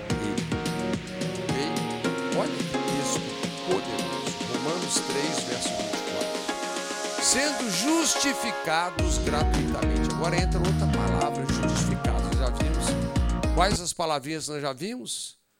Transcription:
Already playing: riser
0.10 analog synth pad D#2 A#2 F#3, grand piano A#3 D#4 F#4 A#4, kick, snare, closed hi-hat, tambourine
0.24 closed hi-hat
0.38 snare, closed hi-hat, tambourine
0.52 grand piano A#3 D#4 F#4 A#4, kick, closed hi-hat
0.66 snare, closed hi-hat, tambourine
0.79 closed hi-hat
0.93 kick, snare, closed hi-hat
1.07 closed hi-hat, tambourine
1.21 snare, closed hi-hat, tambourine
1.35 closed hi-hat, tambourine
1.49 grand piano A#3 D#4 F#4 G#4, kick, snare, closed hi-hat, tambourine
1.63 closed hi-hat
1.76 snare, closed hi-hat, tambourine
1.90 closed hi-hat, tambourine
2.04 analog synth pad C#3 A#3 C5, grand piano C4 C#4 F4 A#4, snare, closed hi-hat, tambourine
2.18 closed hi-hat, tambourine
2.32 snare, closed hi-hat, tambourine
2.46 closed hi-hat
2.60 snare, closed hi-hat, tambourine
2.74 grand piano C4 C#4 F4 G#4, closed hi-hat
2.88 snare, closed hi-hat, tambourine
3.01 closed hi-hat
3.15 kick, snare, closed hi-hat
3.29 closed hi-hat
3.43 kick, snare, closed hi-hat, tambourine
3.58 closed hi-hat
3.71 grand piano C4 C#4 F4 C5, kick, snare, closed hi-hat, tambourine
3.85 closed hi-hat
3.99 snare, closed hi-hat, tambourine
4.13 closed hi-hat, tambourine
4.27 kick, snare, closed hi-hat, tambourine
4.40 snare, closed hi-hat
4.54 analog synth pad C3 G#3, grand piano C4 D#4 G#4 A#4, kick, snare, closed hi-hat, tambourine
4.68 snare, closed hi-hat
4.82 snare, closed hi-hat, tambourine
4.96 grand piano C4 D#4 G#4 A#4, kick, snare, closed hi-hat
5.10 snare, closed hi-hat, tambourine
5.24 snare, closed hi-hat
5.38 kick, snare, closed hi-hat
5.52 snare, closed hi-hat
5.65 snare, closed hi-hat, tambourine
5.79 snare, closed hi-hat, tambourine
5.93 grand piano C4 D#4 G#4 A#4, kick, snare, closed hi-hat, tambourine
6.07 snare, closed hi-hat
6.21 snare, closed hi-hat, tambourine
6.35 snare, closed hi-hat, tambourine
6.48 analog synth pad C#3 F4, grand piano C#4 F4 G#4 C#5, snare, closed hi-hat, tambourine
6.63 snare, closed hi-hat
6.76 snare, closed hi-hat, tambourine
6.90 snare, closed hi-hat
7.04 snare, closed hi-hat, tambourine
7.18 grand piano C#4 F4 G#4 C#5, snare, closed hi-hat
7.32 snare, closed hi-hat, tambourine
7.46 snare, closed hi-hat
7.60 kick, snare, closed hi-hat
7.74 snare, closed hi-hat
7.88 snare, closed hi-hat, tambourine
8.02 snare, closed hi-hat
8.15 grand piano C#4 F4 G#4 C#5, closed hi-hat, tambourine
8.29 closed hi-hat
8.99 analog synth pad D#3 A#3 F#4, grand piano F#3 A#3 D#4 F#4 A#4, synth pluck D#4 D#5, kick, closed hi-hat, crash, tambourine, impact
9.13 closed hi-hat
9.27 slap bass D#2, grand piano F#3 A#3 D#4 F#4 A#4, closed hi-hat, tambourine
9.41 synth pluck F#4 F#5, kick, closed hi-hat
9.55 snare, clap, closed hi-hat, tambourine
9.68 closed hi-hat
9.82 slap bass D#2, grand piano F#3 A#3 D#4 F#4 A#4, synth pluck D#4 D#5, kick, closed hi-hat
9.96 closed hi-hat, tambourine
10.10 closed hi-hat, tambourine
10.24 closed hi-hat, tambourine
10.38 slap bass D#2, synth pluck F#4 F#5, kick, closed hi-hat, tambourine
10.52 closed hi-hat, tambourine
10.66 snare, clap, closed hi-hat, tambourine
10.79 closed hi-hat, tambourine
10.93 slap bass A#1, analog synth pad C#3, grand piano A#3 C4 C#4 F4 A#4, closed hi-hat, tambourine
11.07 closed hi-hat
11.21 synth pluck F4 F5, closed hi-hat, tambourine
11.35 closed hi-hat
11.49 slap bass A#1, grand piano A#3 C4 C#4 F4 A#4, closed hi-hat, tambourine
11.63 synth pluck D#4 D#5, closed hi-hat
11.77 snare, clap, closed hi-hat, tambourine
11.91 closed hi-hat
12.04 slap bass A#1, grand piano A#3 C4 C#4 F4 A#4, synth pluck F4 F5, kick, closed hi-hat
12.19 closed hi-hat, tambourine
12.32 kick, closed hi-hat, tambourine
12.47 closed hi-hat
12.60 slap bass A#1, grand piano A#3 C4 C#4 F4 A#4, synth pluck D#4 D#5, kick, closed hi-hat, tambourine
12.74 closed hi-hat, tambourine
12.88 synth pluck C#4 C#5, snare, clap, closed hi-hat, tambourine
13.02 closed hi-hat, tambourine
13.16 slap bass A#1, kick, closed hi-hat, tambourine
13.29 closed hi-hat
13.43 analog synth pad C3 G#3, grand piano G#3 A#3 C4 D#4 G#4, synth pluck D#4 D#5, kick, closed hi-hat, tambourine
13.57 closed hi-hat
13.71 slap bass G#1, grand piano G#3 A#3 C4 D#4 G#4, closed hi-hat, tambourine

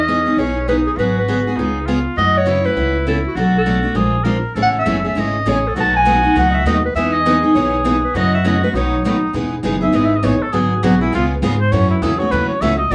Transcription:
Already playing: upright bass E2, oboe C#4, clarinet D#5
0.08 steel-string acoustic guitar E3 B3 D#4 G#4
0.26 steel-string acoustic guitar B3 D#4 G#4
0.37 upright bass B1, steel-string acoustic guitar E3 B3 D#4 G#4, clarinet C#5
0.68 steel-string acoustic guitar E3 B3 D#4 G#4, oboe D#4, clarinet B4
0.87 clarinet G#4
0.97 upright bass G#1, steel-string acoustic guitar D3 F#3 B3 F#4 G#4, oboe F#4, clarinet B4
1.19 clarinet B4
1.28 steel-string acoustic guitar D3 F#3 B3 F#4 G#4
1.47 steel-string acoustic guitar B3 F#4 G#4
1.57 upright bass C#2, steel-string acoustic guitar C#3 G#3 B3 F4 G#4, oboe D#4
1.86 steel-string acoustic guitar C#3 G#3 B3 F4 G#4, oboe F4
2.17 upright bass F#2, steel-string acoustic guitar C#3 E3 A3 C#4 F#4, oboe F#4, clarinet D#5
2.38 clarinet C#5
2.46 steel-string acoustic guitar C#3 E3 A3 C#4 F#4, oboe E4
2.64 steel-string acoustic guitar A3 C#4 F#4, clarinet B4
2.76 upright bass C#2, steel-string acoustic guitar C#3 E3 A3 C#4 F#4
3.07 steel-string acoustic guitar C#3 E3 A3 C#4 F#4, clarinet A4
3.27 clarinet F#4
3.35 upright bass B1, steel-string acoustic guitar B2 F#3 A3 D4 F#4, oboe F#4
3.39 clarinet A4
3.58 clarinet A4
3.66 steel-string acoustic guitar B2 F#3 A3 D4 F#4
3.83 steel-string acoustic guitar A3 D4 F#4
3.94 upright bass A#1, steel-string acoustic guitar F3 G#3 D4 F4 A#4, oboe G#4
4.24 steel-string acoustic guitar F3 G#3 D4 F4 A#4, oboe A#4
4.55 upright bass A1, steel-string acoustic guitar C#3 E3 G#3 A3 C#4 E4 G#4 A4, oboe A4
4.63 clarinet F#5
4.79 clarinet E5
4.85 upright bass F#1, steel-string acoustic guitar C#3 E3 G#3 A3 C#4 E4 G#4 A4
5.04 steel-string acoustic guitar A3 C#4 G#4, clarinet E5
5.15 upright bass G#1, steel-string acoustic guitar C#3 E3 G#3 A3 C#4 E4 G#4 A4
5.20 clarinet D#5
5.46 upright bass A1, steel-string acoustic guitar C#3 E3 G#3 A3 C#4 E4 G#4 A4, oboe G#4, clarinet C#5
5.68 clarinet A4
5.75 upright bass B1, steel-string acoustic guitar B2 D#3 F#3 A3 B3 D#4 F#4 A4, oboe F#4
5.80 clarinet A5
5.96 clarinet G#5
6.05 steel-string acoustic guitar B2 D#3 F#3 A3 B3 D#4 F#4 A4
6.23 steel-string acoustic guitar A3 D#4 F#4
6.35 upright bass C#2, steel-string acoustic guitar B2 D#3 F#3 A3 B3 D#4 F#4 A4, clarinet F#5
6.51 clarinet D#5 E5
6.64 upright bass D#2, steel-string acoustic guitar B2 D#3 F#3 A3 B3 D#4 F#4 A4, clarinet D#5
6.85 clarinet B4
6.95 upright bass E2, steel-string acoustic guitar E3 G#3 B3 D#4 G#4, oboe G#4, clarinet E5
7.13 clarinet D#5
7.26 steel-string acoustic guitar E3 G#3 B3 D#4 G#4
7.42 steel-string acoustic guitar B3 D#4 G#4
7.55 upright bass B1, steel-string acoustic guitar E3 G#3 B3 D#4 G#4, clarinet C#5
7.85 steel-string acoustic guitar E3 G#3 B3 D#4 G#4
8.04 clarinet B4
8.14 upright bass F#2, steel-string acoustic guitar C#3 E3 F#3 A3 C#4 E4 F#4 A4, oboe F#4, clarinet D#5
8.34 clarinet E5
8.44 steel-string acoustic guitar C#3 E3 F#3 A3 C#4 E4 F#4 A4, clarinet D#5
8.63 steel-string acoustic guitar A3 C#4 F#4, clarinet B4
8.73 upright bass B1, steel-string acoustic guitar B2 D#3 F#3 A3 B3 D#4 F#4 A4, oboe D#4, clarinet C#5
9.05 steel-string acoustic guitar B2 D#3 F#3 A3 B3 D#4 F#4 A4, oboe D#4
9.33 upright bass E1, steel-string acoustic guitar E3 G#3 B3 D#4 G#4
9.63 upright bass F#1, steel-string acoustic guitar E3 G#3 B3 D#4 G#4
9.81 steel-string acoustic guitar B3 D#4 G#4, oboe E5
9.93 upright bass G#1, steel-string acoustic guitar E3 G#3 B3 D#4 G#4, oboe D#5
10.05 oboe E5
10.15 oboe D#5
10.23 upright bass A1, steel-string acoustic guitar E3 G#3 B3 D#4 G#4, oboe C#5
10.41 oboe A4, muted upright bass stroke
10.53 upright bass G#1, steel-string acoustic guitar D3 F#3 B3 F#4 G#4, oboe G#4
10.83 upright bass B1, steel-string acoustic guitar D3 F#3 B3 F#4 G#4, oboe F#4
11.01 steel-string acoustic guitar B3 F#4 G#4, oboe E4
11.13 upright bass C#2, steel-string acoustic guitar C#3 G#3 B3 F4 G#4, oboe F4
11.42 upright bass G#2, steel-string acoustic guitar C#3 G#3 B3 F4 G#4
11.61 oboe C5
11.72 upright bass F#2, steel-string acoustic guitar C#3 E3 F#3 A3 C#4 E4 F#4 A4, oboe C#5
11.90 oboe E4
12.02 upright bass E2, steel-string acoustic guitar C#3 E3 F#3 A3 C#4 E4 F#4 A4, oboe G#4
12.19 steel-string acoustic guitar A3 C#4 F#4, oboe C#5
12.31 upright bass D#2, steel-string acoustic guitar C#3 E3 F#3 A3 C#4 E4 F#4 A4, oboe B4
12.48 oboe C#5, muted upright bass stroke
12.61 upright bass C#2, steel-string acoustic guitar C#3 E3 F#3 A3 C#4 E4 F#4 A4, oboe E5
12.78 oboe D#5
12.91 upright bass B1, steel-string acoustic guitar B2 F#3 A3 D4 F#4, oboe D5

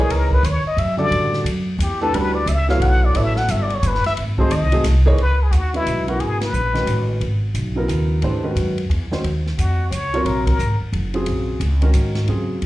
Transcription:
Already playing: grand piano E3 A#3 D#4
0.00 muted trumpet G#4, grand piano G#4 C#5
0.09 upright bass C#2, muted trumpet A#4, ride
0.31 muted trumpet B4, kick
0.43 upright bass D#2, muted trumpet C#5, hi-hat pedal, ride
0.65 muted trumpet D#5, muted upright bass stroke
0.77 upright bass F#2, muted trumpet E5, ride
0.97 grand piano C#3 D3 G3 F#4 A4, muted trumpet D5
1.10 upright bass A2, ride
1.33 snare
1.44 upright bass F#2, hi-hat pedal, ride
1.78 upright bass E2, hi-hat pedal, ride
1.83 muted trumpet G4
2.01 grand piano E3 A3 D4 G4 B4, muted trumpet A4
2.13 upright bass D2, grand piano G3 C#4 F#4 B4 D5, muted trumpet B4, ride
2.35 muted trumpet D5
2.46 upright bass C#2, muted trumpet E5, hi-hat pedal, ride
2.69 grand piano F#3 B3 E4 A4 C#5, muted trumpet F5, snare
2.80 upright bass B1, muted trumpet F#5, ride
3.05 muted trumpet D5
3.14 upright bass A1, grand piano F#3 B3 E4 A4 C#5, muted trumpet E5, ride
3.36 muted trumpet F#5, snare
3.48 upright bass G1, muted trumpet E5, hi-hat pedal, ride
3.62 muted trumpet D5
3.70 ride
3.75 muted trumpet C#5
3.83 upright bass F#1, hi-hat pedal, ride
3.87 muted trumpet B4
3.95 snare
4.04 muted trumpet E5, muted upright bass stroke, snare, ride
4.17 upright bass G#1, ride
4.38 grand piano F#3 A3 C4 D#4 G#4, muted trumpet C5, kick
4.50 upright bass D#2, muted trumpet D#5, hi-hat pedal, ride
4.62 upright bass C2
4.72 upright bass G#1, grand piano F#3 A3 C4 D#4 G#4, ride
4.84 upright bass C2, snare, hi-hat pedal, ride
5.06 grand piano E3 A#3 D#4 G#4 C#5, kick
5.18 upright bass C#2, muted trumpet B4, ride
5.43 muted trumpet G#4
5.51 upright bass D#2, muted trumpet F#4, hi-hat pedal, ride
5.74 grand piano E3 G#3 C#4 F#4 B4, muted trumpet E4, ride
5.87 upright bass B1, hi-hat pedal, ride
6.07 grand piano C#3 F#3 B3 E4 A#4, muted trumpet F#4, ride
6.20 upright bass G#1, muted trumpet G#4, ride
6.41 muted trumpet B4, snare, ride
6.53 upright bass A#1, hi-hat pedal
6.74 grand piano D#3 G#3 C#4 F#4 B4, snare, ride
6.86 upright bass A1, hi-hat pedal, ride
7.20 upright bass G#1, ride
7.54 upright bass B1, hi-hat pedal, ride
7.75 grand piano C#3 F#3 B3 E4 A#4
7.88 upright bass D#2, hi-hat pedal, ride
8.22 upright bass G#2, grand piano E3 A3 D4 G4 C5, ride
8.43 grand piano D#3 G#3 C#4 F#4 B4
8.55 upright bass F#2, hi-hat pedal, ride
8.78 ride
8.89 upright bass E2, ride
9.11 grand piano D#3 G#3 C#4 F#4 C5, muted upright bass stroke, snare
9.24 upright bass D#2, ride
9.46 snare
9.58 upright bass F2, muted trumpet F#4, hi-hat pedal, ride
9.91 upright bass C#2, muted trumpet C#5, hi-hat pedal, ride
10.14 grand piano C3 F#3 F4 A#4 C#5, ride
10.25 upright bass A#1, muted trumpet A#4, ride
10.47 muted trumpet A#4, kick, ride
10.59 upright bass G#1, hi-hat pedal
10.81 muted upright bass stroke
10.92 upright bass F#1, ride
11.14 grand piano C#3 F#3 C4 F4 G#4, ride
11.26 upright bass A#1, ride
11.60 upright bass C#2, hi-hat pedal, ride
11.81 grand piano D#3 G#3 C#4 F#4 A#4, ride
11.94 upright bass G#2, hi-hat pedal, ride
12.15 snare, ride
12.28 upright bass F#2, grand piano C#3 F#3 C4 F4 G#4, ride
12.62 upright bass F2, ride

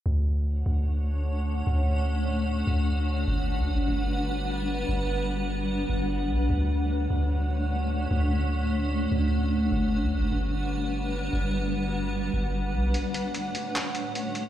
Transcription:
0.06 808-style bass D2, ambient pad A3 D4 C#5 F#5
0.66 808-style bass D2
1.67 808-style bass D2
2.67 808-style bass D2
3.28 808-style bass G1, ambient pad G3 B4
3.58 808-style bass D2
3.73 808-style bass G1
3.88 808-style bass G1
4.89 808-style bass G1
5.90 808-style bass G1
6.30 808-style bass B1
6.50 808-style bass D2, ambient pad A3 D4 C#5
7.10 808-style bass D2
8.11 808-style bass D2
9.12 808-style bass D2
9.72 808-style bass G1, ambient pad G3 B4 F#5
10.02 808-style bass D2
10.17 808-style bass G1
10.33 808-style bass G1
11.33 808-style bass G1
12.34 808-style bass G1
12.74 808-style bass B1
12.94 ambient pad A3 D4 C#5, closed hi-hat
13.14 closed hi-hat
13.34 closed hi-hat
13.55 closed hi-hat
13.75 clap, closed hi-hat
13.95 closed hi-hat
14.15 closed hi-hat
14.35 closed hi-hat

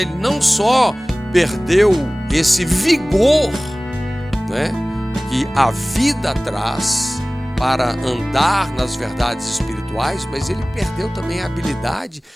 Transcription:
Already playing: fingered electric bass D2, grand piano D3, cello A3, tonewheel organ B3 A4 C#5 F#5
0.09 cello F#3
0.28 grand piano D3, cello A3, snare, closed hi-hat
0.69 snare, closed hi-hat
1.08 fingered electric bass B1, grand piano B2, cello A3, tonewheel organ B4 F#5, kick, closed hi-hat
1.50 grand piano F#3, closed hi-hat
1.70 fingered electric bass B1, closed hi-hat
1.90 grand piano B2, cello A3, snare, closed hi-hat
2.30 grand piano F#3, cello B3, kick, closed hi-hat
2.51 closed hi-hat
2.70 grand piano B2, cello D4, kick, closed hi-hat
3.12 fingered electric bass C#2, grand piano F#3, kick, closed hi-hat
3.52 grand piano B2, cello B3, snare, closed hi-hat
3.93 fingered electric bass G1, closed hi-hat
4.33 fingered electric bass A1, grand piano A3, cello A3, tonewheel organ E4 E5 G5, kick, closed hi-hat
4.74 grand piano E4, closed hi-hat
4.94 fingered electric bass B1
5.14 cello G3, grand piano A3, snare, closed hi-hat
5.55 fingered electric bass A1, grand piano E4, closed hi-hat
5.75 closed hi-hat
5.95 fingered electric bass A1, grand piano A3, cello B3, kick, closed hi-hat
6.35 cello A3, grand piano E4, kick, closed hi-hat
6.77 grand piano A3, cello B3, snare, closed hi-hat
7.17 fingered electric bass G1, snare, closed hi-hat
7.57 fingered electric bass A1, grand piano E3, cello C4, kick, closed hi-hat
7.98 grand piano E4, closed hi-hat
8.18 fingered electric bass A1, cello D4, closed hi-hat
8.39 grand piano A3, snare, closed hi-hat
8.79 cello C4, grand piano E4, kick, closed hi-hat
9.00 closed hi-hat
9.19 grand piano A3, kick, closed hi-hat
9.60 fingered electric bass B1, grand piano E4, kick, closed hi-hat
10.01 grand piano A3, snare
10.41 fingered electric bass G1, mid tom
10.62 floor tom
10.82 fingered electric bass A1, grand piano A3, tonewheel organ A3 E4 B4 C#5, kick, crash
11.22 grand piano E4, closed hi-hat
11.43 fingered electric bass B1, closed hi-hat
11.63 grand piano A3, snare, closed hi-hat

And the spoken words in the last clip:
Ele não só perdeu esse vigor né, que a vida traz para andar nas verdades espirituais, mas ele perdeu também a habilidade